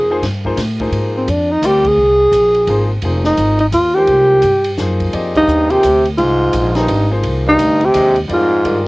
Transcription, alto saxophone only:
Already playing: G#4
1.17 C4
1.30 D4
1.52 D#4
1.66 G4
1.87 G#4
3.26 D#4
3.60 D#4
3.74 F4
3.95 G4
5.37 D#4
5.71 G4
6.18 F4
6.76 D#4
7.49 D#4
7.85 G4
8.33 F4

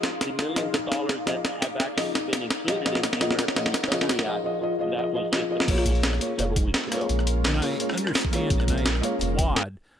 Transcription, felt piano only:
0.55 F3 F4 G#4 D#5
1.26 F3 F4 G#4 D#5
1.96 F3 F4 G#4 D#5
2.67 F3 F4 G#4 D#5
2.85 F3 F4 G#4 D#5
3.20 F3 F4 G#4 D#5
3.55 F3 F4 G#4 D#5
3.91 F3 F4 G#4 D#5
4.26 F3 F4 G#4 D#5
4.43 F3 F4 G#4 D#5
4.61 F3 F4 G#4 D#5
4.79 F3 F4 G#4 D#5
4.96 F3 F4 G#4 D#5
5.14 F3 F4 G#4 D#5
5.32 F3 F4 G#4 D#5
5.49 F3 F4 G#4 D#5
5.66 A#3 F4 G#4
5.71 C#5
6.20 A#3 F4 G#4 C#5
6.37 A#3 F4 G#4 C#5
6.89 A#3 F4 G#4
6.94 C#5
7.61 A#3 F4 G#4 C#5
7.79 A#3 F4 G#4 C#5
8.30 A#3 F4 G#4
8.35 C#5
9.02 A#3 F4 G#4 C#5
9.20 A#3 F4 G#4 C#5

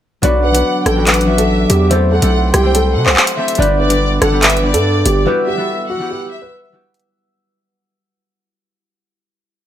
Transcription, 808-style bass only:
0.23 B1
0.86 A1
1.70 E2
2.22 B1
2.54 C2
2.96 C3
3.06 C2
3.59 G1
4.22 G1
4.74 G2
5.06 G1

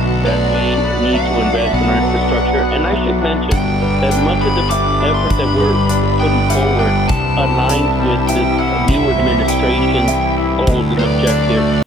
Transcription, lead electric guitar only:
0.26 D5
1.16 F#5
1.58 E5
1.74 F#5
3.51 G5
4.41 B5
4.70 D6
5.14 C6
5.30 B5
6.20 G5
6.50 F#5
6.79 G5
7.09 A5
8.27 G5
8.59 F#5
8.88 E5
9.48 G5
10.99 D5

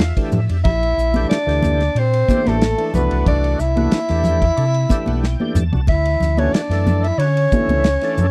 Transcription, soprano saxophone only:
Already playing: F5
0.64 E5
1.30 D5
1.99 C5
2.48 A4
2.95 B4
3.28 D5
3.60 E5
5.89 E5
6.39 C#5
6.53 D5
7.04 E5
7.19 C#5

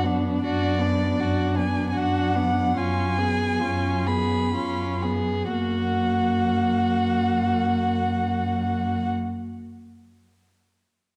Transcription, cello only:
Already playing: F#2
0.44 F#2
1.20 F#2
1.98 F#2
2.78 F#2
3.63 F#2
4.56 F#2
5.54 F#2

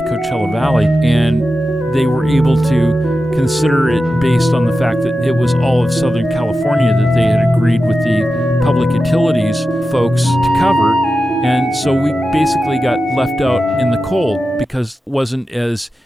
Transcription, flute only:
Already playing: E5
0.18 F#5
0.59 D#5
1.40 C#5
1.81 B4
2.21 A4
2.64 C#5
3.04 B4
3.45 A4
3.85 B4
4.64 C#5
5.43 B4
5.81 C#5
6.22 D#5
6.62 E5
7.01 E5
7.80 D#5
8.21 C#5
8.61 B4
9.00 D#5
9.41 C#5
10.25 A#5
11.04 G#5
11.44 F#5
11.83 E5
12.23 G#5
12.63 F#5
13.46 E5
14.28 D5

